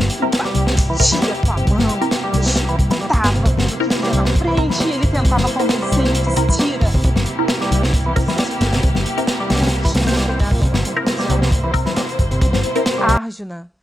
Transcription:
Already playing: C3 A#3 E4 G4
0.10 closed hi-hat
0.22 C4 E4 A#4
0.32 snare, closed hi-hat
0.45 G3, snare
0.54 C2, closed hi-hat, high conga
0.67 C3, snare
0.77 kick, closed hi-hat
0.90 E3
0.99 C2 C4 E4 A#4, kick, closed hi-hat
1.12 E3, snare, high conga
1.22 G3, snare, closed hi-hat
1.35 closed hi-hat
1.43 G1, kick, closed hi-hat
1.57 C3, closed hi-hat
1.67 C2 C3, kick, closed hi-hat
1.78 G1, snare, high conga
1.89 closed hi-hat
2.01 C4 E4 A#4, closed hi-hat
2.11 snare, closed hi-hat
2.24 G3
2.33 C2, closed hi-hat, high conga
2.46 C3, snare
2.56 snare, closed hi-hat
2.69 E3, closed hi-hat
2.79 C2, kick, closed hi-hat
2.90 E3, snare, closed hi-hat, high conga
3.01 G3, closed hi-hat
3.13 kick, closed hi-hat
3.23 G1, snare, closed hi-hat
3.35 C3, closed hi-hat
3.46 C2 C3 C5, kick, closed hi-hat
3.57 G1, snare, high conga
3.68 closed hi-hat
3.80 C4 E4 A#4
3.90 snare, closed hi-hat
4.03 G3, snare
4.12 C2, closed hi-hat, high conga
4.25 C3, snare
4.35 kick, closed hi-hat
4.48 E3
4.57 C2 C4 E4 A#4, kick, closed hi-hat
4.69 E3, snare, high conga
4.80 G3, snare, closed hi-hat
4.93 closed hi-hat
5.03 G1, kick, closed hi-hat
5.14 C3, closed hi-hat
5.25 C2 C3, kick, closed hi-hat
5.37 G1, snare, high conga
5.47 closed hi-hat
5.59 C4 E4 A#4, closed hi-hat
5.69 snare, closed hi-hat
5.82 G3
5.92 C2, closed hi-hat, high conga
6.04 C3, snare
6.15 closed hi-hat
6.27 E3
6.36 C2 C4 E4 A#4, closed hi-hat
6.49 E3, kick, high conga
6.59 G3, snare, closed hi-hat
6.81 G1, kick, open hi-hat
6.94 C3, kick
7.04 C2 C3 G4, kick, closed hi-hat
7.16 G1, snare, high conga
7.26 closed hi-hat
7.39 C4 E4 A#4
7.48 snare, closed hi-hat
7.61 G3, snare
7.71 C2, closed hi-hat, high conga
7.83 C3, snare
7.93 kick, closed hi-hat
8.06 E3
8.16 C2 C4 E4 A#4, kick, closed hi-hat
8.28 E3, snare, high conga
8.38 G3, snare, closed hi-hat
8.51 closed hi-hat
8.61 G1, snare, closed hi-hat
8.73 C3, snare, closed hi-hat
8.83 C2 C3, kick, closed hi-hat
8.95 G1, snare, high conga
9.06 closed hi-hat
9.17 C4 E4 A#4, closed hi-hat
9.27 snare, closed hi-hat
9.40 G3
9.50 C2, snare, closed hi-hat, high conga
9.56 snare, closed hi-hat
9.61 C3, snare, closed hi-hat, low conga
9.67 snare, closed hi-hat
9.72 closed hi-hat
9.85 E3, kick, closed hi-hat
9.95 C2 C3, snare, closed hi-hat
10.00 snare, closed hi-hat
10.06 C4, snare, closed hi-hat, high conga
10.12 snare, closed hi-hat
10.17 G3, snare, closed hi-hat
10.29 C4
10.39 kick, open hi-hat
10.51 A#2, kick
10.62 C2 C3 C5, kick, closed hi-hat
10.74 G1, snare, high conga
10.85 closed hi-hat
10.96 C4 E4 A#4
11.07 snare, closed hi-hat
11.19 G3, snare
11.29 C2, closed hi-hat, high conga
11.41 C3, snare
11.51 kick, closed hi-hat
11.64 E3
11.74 C2 C4 E4 A#4, kick, closed hi-hat
11.86 E3, snare, high conga
11.96 G3, snare, closed hi-hat
12.09 closed hi-hat
12.19 G1, kick, closed hi-hat
12.31 C3, closed hi-hat
12.41 C2 C3, kick, closed hi-hat
12.53 G1, snare, high conga
12.63 closed hi-hat
12.75 C4 E4 A#4, closed hi-hat
12.86 snare, closed hi-hat
12.98 G3
13.08 C2, closed hi-hat, high conga

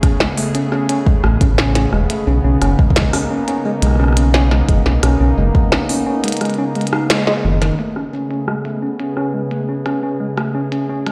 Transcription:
Already playing: C#3 A3 B3 G#4
0.03 C#4, kick, cross-stick, closed hi-hat
0.20 G#3, snare
0.37 A3, open hi-hat
0.55 C#4, closed hi-hat
0.72 C#4, cross-stick
0.89 C#4, closed hi-hat
1.06 G#3, kick
1.24 A1 A3, cross-stick
1.41 A1 C#4, kick, closed hi-hat
1.58 C#4, snare
1.75 C#4, snare, closed hi-hat
1.93 E1 G#3, cross-stick
2.10 A3, closed hi-hat
2.27 B1 A#3 C#4 D#4
2.44 B1 C#4
2.62 F#1 C#4, cross-stick, closed hi-hat
2.79 G#3, kick
2.90 kick
2.96 G#3, snare, closed hi-hat
3.02 kick
3.13 C#4, cross-stick, open hi-hat
3.31 C#4
3.48 C#4, closed hi-hat
3.65 G#3
3.82 B1 G#3, cross-stick, closed hi-hat
3.87 cross-stick
3.91 cross-stick
3.95 cross-stick
4.00 C#4, cross-stick
4.04 cross-stick
4.08 cross-stick
4.13 cross-stick
4.17 C#4, closed hi-hat
4.34 C#4, snare
4.51 G#3, cross-stick, snare
4.69 F#1 G#3, kick, closed hi-hat
4.86 B1 C#4, snare
5.03 B1 C#4, cross-stick, closed hi-hat
5.20 B1 C#4
5.38 F#1 G#3
5.55 G#3, kick
5.72 C#4, cross-stick, snare
5.89 C#4, open hi-hat
6.07 C#4
6.24 G#3, closed hi-hat
6.28 closed hi-hat
6.32 closed hi-hat
6.37 closed hi-hat
6.41 G#3, cross-stick, closed hi-hat
6.45 closed hi-hat
6.50 closed hi-hat
6.54 closed hi-hat
6.58 C#4
6.75 G#3, closed hi-hat
6.81 closed hi-hat
6.87 closed hi-hat
6.93 D#4, cross-stick
7.10 G#3, snare, closed hi-hat
7.27 G#3, snare
7.44 F#1 D#3
7.62 D#3, cross-stick, snare, closed hi-hat
7.79 C#3 A3 B3 G#4, closed hi-hat
7.96 C#4, cross-stick
8.13 C#4
8.31 C#4, closed hi-hat
8.48 G#3, cross-stick
8.65 A3, closed hi-hat
8.82 C#4
9.00 C#4, closed hi-hat
9.17 C#4, cross-stick
9.34 G#3
9.51 A3, closed hi-hat
9.69 C#4
9.86 C#4, cross-stick, closed hi-hat
10.03 C#4
10.20 G#3
10.38 A3, cross-stick, closed hi-hat
10.55 C#4
10.72 C#4, closed hi-hat
10.89 C#4
11.07 G#3, cross-stick, closed hi-hat

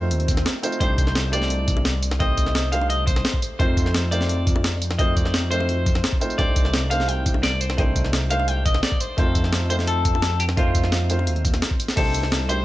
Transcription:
Already playing: F2 A3 C4 D#4 F4 C5
0.11 D#2, closed hi-hat, swell
0.20 closed hi-hat
0.28 kick, closed hi-hat, tambourine
0.37 snare, closed hi-hat, tambourine
0.46 snare, closed hi-hat
0.63 A3 C4 D#4 F4 C5, closed hi-hat, tambourine
0.72 tambourine
0.80 C2 A3 D4 D#4 G4 C5, kick, closed hi-hat
0.98 kick, closed hi-hat, tambourine
1.07 snare
1.15 snare, closed hi-hat
1.32 A3 D4 D#4 G4 C5 D5, closed hi-hat, tambourine
1.42 snare
1.50 closed hi-hat
1.68 kick, closed hi-hat, tambourine
1.77 high bongo
1.85 snare, closed hi-hat
2.03 closed hi-hat, tambourine
2.11 snare
2.19 C2 A3 C4 D#4 G4 C5 D#5, kick, closed hi-hat
2.37 kick, closed hi-hat, tambourine
2.46 C2, snare
2.55 snare, closed hi-hat
2.72 A3 D4 D#4 G4 C5 F5, closed hi-hat, tambourine
2.81 high bongo
2.90 D#5, closed hi-hat
3.07 C5, kick, closed hi-hat, tambourine
3.16 snare
3.25 snare, closed hi-hat
3.34 kick
3.42 closed hi-hat, tambourine
3.59 F2 A3 C4 D#4 F4 C5, kick, closed hi-hat
3.77 kick, closed hi-hat, tambourine
3.86 snare
3.95 snare, closed hi-hat
4.11 A3 C4 D#4 F4 C5 D5, closed hi-hat, tambourine
4.21 snare
4.29 closed hi-hat
4.47 kick, closed hi-hat, tambourine
4.56 high bongo
4.64 snare, closed hi-hat
4.82 closed hi-hat, tambourine
4.91 snare
4.98 F2 A3 C4 D#4 F4 C5 D#5, kick, closed hi-hat
5.16 D5, kick, closed hi-hat, tambourine
5.25 F2, snare
5.34 snare, closed hi-hat
5.50 A3 C4 D#4 F4 C5, closed hi-hat, tambourine
5.60 high bongo
5.69 closed hi-hat
5.86 kick, closed hi-hat, tambourine
5.95 snare
6.04 snare, closed hi-hat
6.13 kick
6.20 A3 C4 D#4 F4 C5, closed hi-hat, tambourine
6.30 tambourine
6.38 C2 A3 D4 D#4 G4 C5 D5, kick, closed hi-hat
6.56 kick, closed hi-hat, tambourine
6.65 snare
6.74 snare, closed hi-hat
6.90 A3 D4 D#4 G4 C5 F5, closed hi-hat, tambourine
7.00 snare
7.08 G5, closed hi-hat
7.26 kick, closed hi-hat, tambourine
7.34 high bongo
7.43 D5, snare, closed hi-hat
7.61 C5, closed hi-hat, tambourine
7.70 snare
7.77 C2 A3 D4 D#4 G4 C5 D5, kick, closed hi-hat
7.96 kick, closed hi-hat, tambourine
8.05 C2, snare
8.13 snare, closed hi-hat
8.30 A3 D4 D#4 G4 C5 F5, closed hi-hat, tambourine
8.39 high bongo
8.48 G5, closed hi-hat
8.66 D#5, kick, closed hi-hat, tambourine
8.74 snare
8.83 D5, snare, closed hi-hat
8.92 kick
9.00 C5, closed hi-hat, tambourine
9.17 F2 A3 C4 D#4 F4 A4 C5, kick, closed hi-hat
9.35 kick, closed hi-hat, tambourine
9.44 snare
9.53 snare, closed hi-hat
9.69 A3 C4 D#4 F4 C5, closed hi-hat, tambourine
9.79 snare
9.87 A4, closed hi-hat
10.05 kick, closed hi-hat, tambourine
10.15 high bongo
10.22 snare, closed hi-hat
10.40 G4, closed hi-hat, tambourine
10.49 snare
10.56 F2 A3 C4 D#4 F4 C5, kick, closed hi-hat
10.75 kick, closed hi-hat, tambourine
10.84 F2, snare
10.92 snare, closed hi-hat
11.09 A3 C4 D#4 F4 C5, closed hi-hat, tambourine
11.19 high bongo
11.27 D#2, closed hi-hat
11.36 closed hi-hat
11.45 kick, closed hi-hat, tambourine
11.54 snare, closed hi-hat, tambourine
11.62 snare, closed hi-hat
11.71 kick
11.80 closed hi-hat, tambourine
11.89 snare, tambourine
11.96 C2 A3 D4 D#4 G4 A4 C5, kick, closed hi-hat, crash
12.14 closed hi-hat, tambourine
12.23 snare
12.32 snare, closed hi-hat
12.48 A3 D4 D#4 G4 C5, closed hi-hat, tambourine

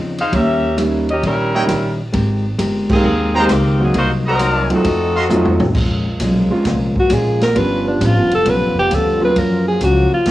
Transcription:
Already playing: E2 C#3 F3 C4 D#4
0.18 D#4 G#4 C5 F5, ride
0.32 D#2 D#3 G3 C#4 E4 G4 A#4 E5, kick, ride
0.77 D#3 G3 A#3 C#4 D#4 E4, hi-hat pedal, ride
1.09 C#4 G4 A#4 D#5, ride
1.22 A#1 D#3 G3 C#4 E4 A#4, kick, ride
1.54 G3 A#3 C#4 D#4 E4 C#5 D#5 G5
1.67 A#1 D#3 G3 C#4 E4, cross-stick, hi-hat pedal, ride
2.13 G#1 G#3 C4 G4 A#4, kick, ride
2.58 G1 G#3 C4 G4 A#4, hi-hat pedal, ride
2.90 D#3 G#3 A#3 C4 D#4 G4 G#4, kick, crash
3.04 D#2 G#3 C4 G4 A#4
3.34 G#3 A#3 C4 D#4 G4 G#4 C5 G5 A#5
3.39 A#3 D#4 G4 C5
3.49 C#2 G#3 C4 G4 A#4, cross-stick, hi-hat pedal, ride
3.53 D#3 A#3 G4
3.79 F#3 A#3 C4 D#4 F#4
3.83 D#3 A#3 C4 G#4
3.94 C2 C3 F#3 A#3 D#4 C5, kick, ride
3.98 D#4 F#4
4.26 F#3 C4 D#4 F#4 A#4 C5 D#5 A#5
4.39 C3 F#3 A#3 D#4, hi-hat pedal, ride
4.70 F#2 F#3 A3 C4 D#4 F4, ride
4.75 C4 D#4 F#4 A4
4.84 F2 F3 A3 D#4 F#4, kick, ride
5.15 F#4 D#5 F5 C6
5.28 F3 F#3 A3 C4 D#4 F4 F#4, floor tom, hi-hat pedal
5.45 floor tom
5.60 A1, floor tom
5.74 A#1 A#2 F3 G#3 A#3 C#4 F4, kick, crash
6.20 B1 A#2 F3 G#3 C#4, kick, hi-hat pedal, ride
6.50 G#3 A#3 C4 C#4 F4, muted upright bass stroke
6.65 C2 A#2 F3 G#3 C#4, kick, snare, ride
6.96 F#4, muted upright bass stroke, kick
7.10 A#1 A#2 F3 G#3 C#4 G#4, kick, hi-hat pedal, ride
7.41 A#4, snare, ride
7.54 G1 G2 F3 G3 B3 C#4 D4 F4 B4, kick, ride
7.88 D4
8.01 A1 G2 F3 B3 C#4, kick, hi-hat pedal, ride
8.06 F4
8.15 G1
8.30 F1, ride
8.34 A4
8.45 B1 G2 F3 B3 C#4, kick, ride
8.49 B4
8.61 G1
8.74 F1
8.79 G4
8.91 D2 G2 F3 B3 C#4, kick, hi-hat pedal, ride
8.95 A4
9.21 F#3 A#3 C#4 F4 G#4 B4
9.35 F#2 F3 F#3 A#3 C#4 A#4, kick, ride
9.68 G#4
9.81 C#2 F#2 F3 A#3 C#4 F#4, kick, hi-hat pedal, ride
10.11 F4, muted upright bass stroke
10.26 D#2 F#2 F3 A#3, kick, snare, ride

